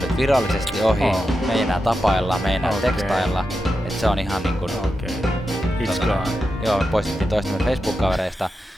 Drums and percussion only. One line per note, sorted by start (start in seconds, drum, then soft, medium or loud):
0.10 kick loud
0.34 closed hi-hat medium
0.49 kick loud
0.49 cross-stick loud
0.73 closed hi-hat medium
0.89 kick loud
1.13 closed hi-hat medium
1.28 kick loud
1.28 snare medium
1.41 snare medium
1.54 snare loud
1.68 kick medium
1.92 closed hi-hat medium
2.07 kick loud
2.07 cross-stick loud
2.31 closed hi-hat medium
2.47 kick medium
2.71 closed hi-hat medium
2.86 kick loud
2.86 cross-stick medium
3.10 open hi-hat medium
3.26 kick loud
3.26 hi-hat pedal medium
3.50 closed hi-hat medium
3.65 kick loud
3.65 cross-stick loud
3.89 closed hi-hat medium
4.05 kick loud
4.29 closed hi-hat medium
4.45 kick loud
4.45 cross-stick loud
4.68 closed hi-hat medium
4.84 kick loud
5.08 closed hi-hat medium
5.23 kick loud
5.23 cross-stick loud
5.47 closed hi-hat medium
5.63 kick loud
5.86 closed hi-hat medium
6.02 kick loud
6.02 cross-stick loud
6.25 closed hi-hat medium
6.41 kick loud
6.65 closed hi-hat medium
6.81 kick loud
6.81 cross-stick loud
7.05 closed hi-hat medium
7.20 kick loud
7.44 closed hi-hat medium
7.60 kick loud
7.60 cross-stick medium
7.83 closed hi-hat medium
7.99 kick loud